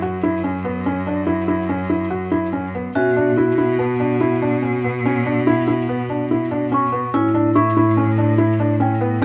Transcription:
Already playing: cello F#2
0.02 felt piano F#4
0.23 felt piano E4
0.44 felt piano C#4
0.65 felt piano B3
0.86 felt piano C#4
1.07 felt piano D4
1.27 felt piano E4
1.48 felt piano E4
1.69 felt piano C#4
1.90 felt piano E4
2.10 felt piano F#4
2.32 felt piano E4
2.53 felt piano C#4
2.75 felt piano B3
2.95 cello B2, felt piano C#4, vibraphone F#4, celesta E5
3.16 felt piano D4
3.37 felt piano E4
3.58 felt piano E4
3.79 felt piano B3, celesta A5
4.00 felt piano D4
4.21 felt piano E4
4.42 felt piano D4
4.62 felt piano C#4
4.84 felt piano B3
5.06 felt piano C#4
5.26 felt piano D4
5.47 felt piano E4
5.68 felt piano E4
5.89 felt piano B3
6.10 felt piano D4
6.31 felt piano E4
6.51 felt piano D4
6.72 felt piano C#4, celesta C#6
6.92 felt piano B3
7.14 cello A2, felt piano C#4, vibraphone E4
7.34 felt piano D4
7.55 felt piano E4, celesta C#6
7.77 felt piano E4
7.97 felt piano C#4
8.18 felt piano D4
8.38 felt piano E4
8.60 felt piano D4
8.80 felt piano C#4, celesta G5
9.01 felt piano B3
9.22 felt piano C#4

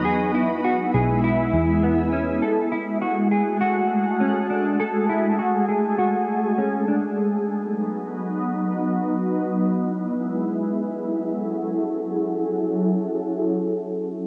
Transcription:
Already playing: ambient pad B3
0.05 picked electric bass E2, ambient pad G#3 E4, clean electric guitar G#4
0.34 clean electric guitar E4
0.64 clean electric guitar F#4
0.94 picked electric bass B1, clean electric guitar G#4
1.24 clean electric guitar E4
1.53 picked electric bass E2
1.83 clean electric guitar B3
2.13 clean electric guitar C#4
2.42 ambient pad A3 F#4, clean electric guitar A4
2.72 clean electric guitar E4
3.02 clean electric guitar F#4
3.31 clean electric guitar G#4
3.61 clean electric guitar F#4
4.20 clean electric guitar C#4
4.50 clean electric guitar D4
4.80 ambient pad G#4, clean electric guitar A4
5.09 clean electric guitar E4
5.39 clean electric guitar F#4
5.69 clean electric guitar G#4
5.99 clean electric guitar F#4
6.58 clean electric guitar C#4
6.88 clean electric guitar D4
7.17 ambient pad F#3 B3 D#4
11.93 ambient pad F#3 C#4 E4 G#4 A4

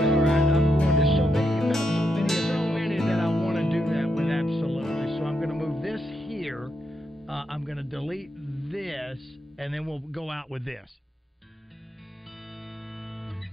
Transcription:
Already playing: steel-string acoustic guitar D2 D3 A3 F#4, upright bass D2, twelve-string acoustic guitar D3 E3 A3 E4 F#4
0.00 steel-string acoustic guitar E4
0.26 steel-string acoustic guitar D3, twelve-string acoustic guitar E3 A3 E4 F#4
0.55 steel-string acoustic guitar A3
0.79 steel-string acoustic guitar F#2, twelve-string acoustic guitar E3 A3 E4 F#4
1.07 steel-string acoustic guitar G2
1.34 steel-string acoustic guitar A2 A3 C#4 E4
1.61 steel-string acoustic guitar B3
1.74 steel-string acoustic guitar C#4
1.88 steel-string acoustic guitar E3
2.15 steel-string acoustic guitar G3
2.29 steel-string acoustic guitar A3
2.41 steel-string acoustic guitar E3
2.97 steel-string acoustic guitar A2 A3 C#4 E4
3.27 steel-string acoustic guitar C#4
3.56 steel-string acoustic guitar E3
3.86 steel-string acoustic guitar A3
4.17 steel-string acoustic guitar E3
4.80 steel-string acoustic guitar D2 D3
4.85 steel-string acoustic guitar A3 E4 F#4

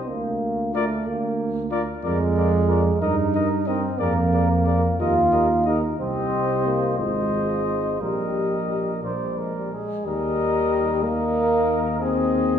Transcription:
Already playing: trombone C4
0.09 tuba D2, trombone A#3
0.73 trombone A3, french horn F4, flugelhorn A#4, trumpet D5
1.06 tuba D2, trombone A#3
1.71 french horn F4, flugelhorn A#4, trumpet D5
2.03 tuba F2, trombone G#3, french horn F4, flugelhorn A#4, trumpet D5
2.35 french horn F4, flugelhorn A#4, trumpet D5
2.68 french horn F4, flugelhorn A#4, trumpet D5
3.01 tuba G2, french horn D#4, trombone D#4, flugelhorn A#4, trumpet D#5
3.34 french horn D#4, flugelhorn A#4, trumpet D#5
3.66 trombone C4, french horn D#4, flugelhorn A#4, trumpet D#5
3.98 tuba F2, trombone A#3, french horn G#4, flugelhorn A#4, trumpet D5
4.33 french horn G#4, flugelhorn A#4, trumpet D5
4.66 french horn G#4, flugelhorn A#4, trumpet D5
4.99 tuba D#2, trombone F4, french horn G4, flugelhorn A#4, trumpet D#5
5.32 french horn G4, flugelhorn A#4, trumpet D#5
5.65 trombone D#4, french horn G4, flugelhorn A#4, trumpet D#5
5.99 tuba C2, trombone C4, french horn G4, flugelhorn C5, trumpet D#5
6.66 trombone A#3
6.98 tuba G#1, trombone G#3, french horn F4, flugelhorn C5, trumpet D#5
8.01 tuba A#1, trombone G3, french horn G4, flugelhorn A#4, trumpet D#5
9.03 tuba A#1, french horn A#3, flugelhorn C5, trumpet D5
9.21 french horn G3
9.38 french horn G#3, flugelhorn A#4
9.56 french horn G3
9.73 french horn G#3, flugelhorn G#4
10.05 tuba D#2, trombone D#3, french horn G3, flugelhorn A#4, trumpet D#5
11.04 trombone D#3, french horn A#3, flugelhorn A#4, trumpet D#5
12.00 trombone D#3, french horn C4, flugelhorn G#4, trumpet D#5

